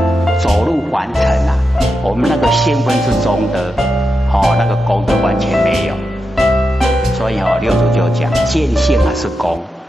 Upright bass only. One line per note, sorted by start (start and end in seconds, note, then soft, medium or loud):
0.00 0.46 F2 medium
0.48 1.12 E2 medium
1.14 1.77 C2 medium
1.80 2.43 B1 medium
2.45 3.09 A#1 medium
3.11 3.74 G#1 medium
3.77 4.40 C2 medium
4.42 5.05 A#1 medium
5.07 5.71 A1 medium
5.72 6.36 G1 medium
6.38 7.01 C2 medium
7.03 7.67 B1 medium
7.69 8.32 A#1 medium
8.35 8.98 C2 medium
9.00 9.57 D2 medium